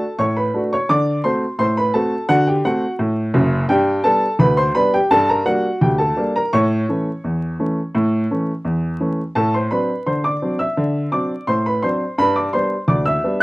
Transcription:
Already playing: A4 A5
0.18 A2 C#5 C#6
0.36 B4 B5
0.54 A3 D4 F#4
0.73 C#5 C#6
0.89 D3 D5 D6
1.24 A3 C4 F#4 C5 C6
1.59 A2 C5 C6
1.77 B4 B5
1.94 A3 C4 F#4 A4 A5
2.29 D3 F#4 F#5
2.47 G4 G5
2.65 A3 C4 F#4 F#5
2.99 A2
3.34 F#1 F#2
3.69 G2 G4 G5
4.04 G3 B3 D4 A4 A5
4.39 D2 B4 B5
4.57 C5 C6
4.75 G3 B3 D4 B4 B5
4.94 G4 G5
5.11 G2 A4 A5
5.29 A#4 A#5
5.46 G3 A#3 D4 F#4 F#5
5.81 D2 G4 G5
5.98 A4 A5
6.17 G3 A#3 D4
6.36 A#4 A#5
6.53 A2 C#5 C#6
6.89 E3 A3 C#4
7.24 E2
7.59 E3 A3 C#4
7.95 A2
8.31 E3 A3 C#4
8.65 E2
9.00 E3 A3 C#4
9.35 A2 A4 A5
9.54 C5 C6
9.71 F#3 C4 D4 B4 B5
10.07 D3 C5 C6
10.24 D5 D6
10.42 F#3 C4 D4
10.59 E5 E6
10.77 D3
11.12 F#3 C4 D4 D5 D6
11.47 A2 C5 C6
11.66 B4 B5
11.83 F#3 C4 D4 C5 C6
12.18 G2 B4 B5
12.36 D5 D6
12.53 G3 B3 D4 C5 C6
12.88 D2 D5 D6
13.05 E5 E6
13.24 G3 B3 D4

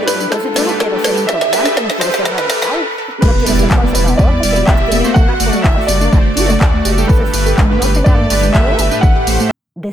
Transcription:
Already playing: G2 A3 G4 B4, riser
0.06 B4, snare, open hi-hat, tambourine
0.20 D4, tambourine
0.30 A4, kick, snare, tambourine
0.44 D4
0.56 G2 A3 D4 G4 B4, snare, open hi-hat, tambourine
0.69 A4, tambourine
0.78 D4 A4, kick, snare, tambourine
0.93 G2 A3 D4 G4 B4
1.04 B4, snare, open hi-hat, tambourine
1.17 D4, tambourine
1.27 A4 E5, kick, snare, tambourine
1.41 D4, snare
1.53 G2 A3 D4 G4 B4, snare, open hi-hat, tambourine
1.65 A4, snare, tambourine
1.77 A4, kick, snare, tambourine
1.90 D4, snare
2.00 G2 A3 D4 G4 B4 C5, snare, open hi-hat, tambourine
2.14 A4, snare, tambourine
2.24 G2 A3 G4 A4 B4, kick, snare, tambourine
2.38 D4, snare
2.49 G2 A3 G4 A4 B4, snare, open hi-hat, tambourine
2.62 D4, snare, tambourine
2.74 A4
2.87 D4
2.98 A4
3.11 D4
3.21 E1 G4 B4, kick, crash, tambourine, impact
3.35 B3
3.46 E1 G3 B3 E4 D5, open hi-hat, tambourine
3.59 G4, tambourine
3.70 E1 B3, kick, clap, tambourine
3.83 G3 B3 E4 D5
3.95 E1 B4, open hi-hat, tambourine
4.07 B3, tambourine
4.17 E2 G3 B3 E4 B4 D5, kick, tambourine
4.32 B3
4.43 E1 G3 E4 D5, open hi-hat, tambourine
4.56 B3, tambourine
4.66 E1 B3 E4 D5 E5, kick, clap, tambourine
4.80 G4
4.92 E1 B3, open hi-hat, tambourine
5.04 A3 B3 F#4 C5, tambourine
5.14 F#1 B3 F#5, kick, tambourine
5.28 F#4
5.40 F#1 A3 F#4 D5, open hi-hat, tambourine
5.53 A3, tambourine
5.63 F#1 E4 E5, kick, clap, tambourine
5.77 A3 F#4 D5
5.87 F#1 A3 D5, open hi-hat, tambourine
6.01 D4, tambourine
6.12 F#1 A3 F#4 C5, kick, tambourine
6.25 A3
6.37 F#1 A3 D4 F#4 D5, open hi-hat, tambourine
6.49 A3, tambourine
6.61 D2 A3 F#4 D5, kick, clap, tambourine
6.73 A3
6.85 F#1 G4, open hi-hat, tambourine
6.97 G2 A3 G4 A4, tambourine
7.08 G1 A4 B4, kick, tambourine
7.22 D4
7.33 G1 G2 A3 D4 G4 B4, open hi-hat, tambourine
7.46 A4, tambourine
7.57 G1 D4, kick, clap, tambourine
7.70 G2 A3 D4 G4 B4
7.82 G1 B4, open hi-hat, tambourine
7.95 D4, tambourine
8.04 G2 A3 D4 G4 A4 D5, kick, tambourine
8.19 D4
8.30 G1 G2 A3 G4 B4, open hi-hat, tambourine
8.43 D4, tambourine
8.53 G1 G2 A3 D4 B4 E5, kick, clap, tambourine
8.67 A4
8.78 G1 D4, open hi-hat, tambourine
8.91 A2 A3 D4 G4 B4, tambourine
9.01 A1 D4 F#5, kick, tambourine
9.15 G4
9.27 A1 A2 A3 G4 C5, open hi-hat, tambourine
9.40 A3, tambourine

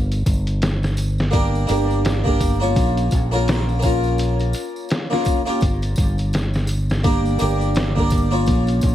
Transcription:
Already playing: G1
0.11 closed hi-hat, tambourine
0.26 G1, kick, closed hi-hat, tambourine
0.47 closed hi-hat, tambourine
0.62 snare, closed hi-hat, tambourine
0.83 snare, tambourine
0.97 closed hi-hat, tambourine
1.18 snare, tambourine
1.31 A#3 D4 G4 A#4, kick, closed hi-hat, tambourine
1.55 tambourine
1.67 G1 A#3 D4 G4 A#4, closed hi-hat, tambourine
1.90 tambourine
2.05 snare, closed hi-hat, tambourine
2.24 A#3 D4 G4 A#4, kick
2.40 kick, closed hi-hat, tambourine
2.60 A#3 C#4 F4 C#5, tambourine
2.76 A#1, kick, closed hi-hat, tambourine
2.97 closed hi-hat, tambourine
3.11 A#1, kick, closed hi-hat, tambourine
3.31 A#3 C#4 F4 A#4, tambourine
3.48 snare, closed hi-hat, tambourine
3.69 tambourine
3.79 A#3 C#4, tambourine
3.83 F4 A#4, kick, closed hi-hat
4.03 tambourine
4.18 closed hi-hat, tambourine
4.39 closed hi-hat, tambourine
4.53 closed hi-hat, tambourine
4.76 tambourine
4.89 snare, closed hi-hat, tambourine
5.10 A#3 C#4 F4 A#4, snare
5.25 kick, closed hi-hat, tambourine
5.46 A#3 C#4 F4 G4, closed hi-hat, tambourine
5.61 G1, kick, closed hi-hat, tambourine
5.82 closed hi-hat, tambourine
5.96 G1, kick, closed hi-hat, tambourine
6.18 closed hi-hat, tambourine
6.33 snare, closed hi-hat, tambourine
6.54 snare, tambourine
6.67 closed hi-hat, tambourine
6.90 snare, tambourine
7.04 A#3 D4 G4 A#4, kick, closed hi-hat, tambourine
7.26 tambourine
7.39 G1 A#3 D4 G4 A#4, closed hi-hat, tambourine
7.61 tambourine
7.75 snare, closed hi-hat, tambourine
7.95 A#3 D4 G4 A#4, kick
8.10 kick, closed hi-hat, tambourine
8.31 A#3 C#4 F4 C#5, tambourine
8.46 A#1, kick, closed hi-hat, tambourine
8.67 closed hi-hat, tambourine
8.81 A#1, kick, closed hi-hat, tambourine

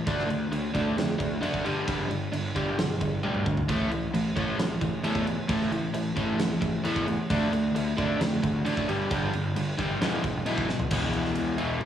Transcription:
0.06 D2 D3 A3 D4, kick, crash
0.19 snare
0.29 D2 D3 A3, crash
0.51 D2 D3 A3, crash
0.74 D2 D3 A3 D4, kick, crash
0.97 F2 D3 A3, snare, crash
1.19 D2 D3 A3, kick, crash
1.41 F#1 D3 A3 D4, crash
1.54 kick
1.65 G1 G2 D3 G3, crash
1.87 G1 G2 D3 G3, kick, crash
2.10 G1 G2 D3, crash
2.32 G1 G2 D3, crash
2.55 G1 G2 D3 G3, kick, crash
2.78 B1 G2 D3, snare, crash
3.01 G1 G2 D3, kick, crash
3.23 D2 G2 D3 G3, high tom
3.34 mid tom
3.46 G2 D3, kick
3.57 floor tom
3.69 A1 A2 E3 A3, kick, crash
3.91 A1 A2 E3, crash
4.13 A1 A2 E3, crash
4.36 A1 A2 E3 A3, kick, crash
4.58 C2 A2 E3, snare, crash
4.81 A1 A2 E3, kick, crash
5.02 E2 A2 E3 A3, crash
5.15 kick
5.26 A2 E3, crash
5.48 A1 A2 E3 A3, kick, crash
5.61 snare
5.71 A1 A2 E3, crash
5.93 A1 A2 E3, crash
6.16 A1 A2 E3 A3, kick, crash
6.38 C2 A2 E3, snare, crash
6.61 A1 A2 E3, kick, crash
6.84 E2 A2 E3 A3, crash
6.96 kick
7.07 A2 E3, crash
7.30 D2 D3 A3 D4, kick, crash
7.52 D2 D3 A3, crash
7.75 D2 D3 A3, crash
7.97 D2 D3 A3 D4, kick, crash
8.20 F2 D3 A3, snare, crash
8.43 D2 D3 A3, kick, crash
8.65 A1 D3 A3 D4, crash
8.77 kick
8.88 G1 G2 D3 G3, crash
9.10 G1 G2 D3 G3, kick, crash
9.33 G1 G2 D3, crash
9.56 G1 G2 D3, crash
9.78 G1 G2 D3 G3, kick, crash
10.01 E1 E2 B2 E3, snare, crash
10.24 E1 E2 B2, kick, crash
10.46 B1 E2 B2 E3, crash
10.58 kick
10.68 E2 B2, snare
10.79 floor tom
10.91 E1 E2 B2 E3, kick, crash
11.13 E1, crash
11.25 snare
11.35 E1, crash
11.58 E1 E2 B2 E3, crash
11.81 high tom

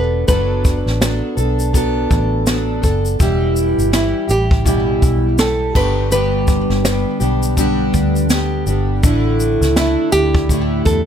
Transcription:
Already playing: E1 B3 D4 A4 B4
0.28 F#1 F#3 B3 D4 A4 B4, kick, shaker
0.65 kick, shaker
0.86 A1, snare
1.00 F#3 B3 D4 A4, snare, shaker
1.37 B1 B3 D4 A4, shaker
1.59 shaker
1.73 F#3 B3 D4 A4, kick, shaker
2.11 A1, kick, shaker
2.46 F#3 B3 D4 A4, snare, shaker
2.82 F#1 B3 D4 A4, kick, shaker
3.05 shaker
3.19 E1 E2 B2 E3 G3 E4 G4, kick, shaker
3.56 shaker
3.78 G1, shaker
3.91 E3 G3 E4 G4, snare, shaker
4.28 A1 E3 G3 E4 G4, shaker
4.51 kick
4.64 E2 B2 E3 G3 E4 G4, kick, shaker
5.02 B1, kick, shaker
5.37 E3 G3 E4 G4 A4, snare, shaker
5.74 G1 G3 B3 D4 G4 B4, kick, crash
6.11 G2 D3 G3 B3 D4 G4 B4, shaker
6.47 kick, shaker
6.70 G1, snare
6.84 G3 B3 D4 G4, snare, shaker
7.20 B1 G3 B3 D4 G4, shaker
7.43 shaker
7.57 G2 D3 G3 B3 D4 G4, kick, shaker
7.94 D2, kick, shaker
8.16 shaker
8.30 G3 B3 D4 G4, snare, shaker
8.66 G1 G3 B3 D4 G4, shaker
9.03 A1 A2 D3 A3 D4 E4, kick, shaker
9.40 shaker
9.61 C#2, snare, shaker
9.76 D3 A3 D4 E4, snare, shaker
10.12 D2 A3 D4 E4 G4, shaker
10.35 kick
10.49 A2 D3 A3 D4 E4, kick, shaker
10.85 E2 A4, kick, shaker

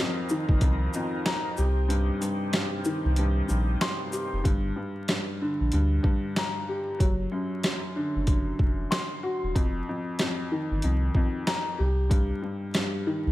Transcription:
Already playing: F3 C4 D#4 A#4
0.00 F2
0.29 D#3, shaker
0.49 G1, kick
0.61 C2 F2, kick, closed hi-hat
0.93 F2, shaker
1.26 A#5, finger snap, snare, closed hi-hat
1.57 C2 C3 G4, shaker
1.88 G2, closed hi-hat
2.21 G2, closed hi-hat, shaker
2.53 G2, finger snap, snare, closed hi-hat
2.84 D#3, shaker
3.05 C2
3.16 G2, closed hi-hat
3.48 A#1 G2, shaker
3.81 C6, finger snap, snare, closed hi-hat
4.12 G4, shaker
4.32 F1
4.44 G1 G2, kick, closed hi-hat
4.76 G2
5.08 G2, snare, closed hi-hat
5.41 D3
5.60 A#1
5.72 D2 G2, closed hi-hat
6.03 G2, kick
6.36 A#5, snare, closed hi-hat
6.69 G4
6.99 F#1 F#3, kick, closed hi-hat
7.32 F#2
7.63 snare, closed hi-hat
7.96 D3
8.15 F#1
8.27 kick, closed hi-hat
8.59 F1, kick
8.91 C6, snare, closed hi-hat
9.23 F#4
9.43 D#1
9.55 F1 F2, kick, closed hi-hat
9.89 F2
10.19 F2, snare, closed hi-hat
10.52 D#3
10.71 G1
10.82 C2 F2, closed hi-hat
11.15 F2, kick
11.47 A#5, snare, closed hi-hat
11.78 C2 G4
12.09 G2, kick, closed hi-hat
12.42 G2
12.74 G2, snare, closed hi-hat
13.07 D#3
13.26 C2

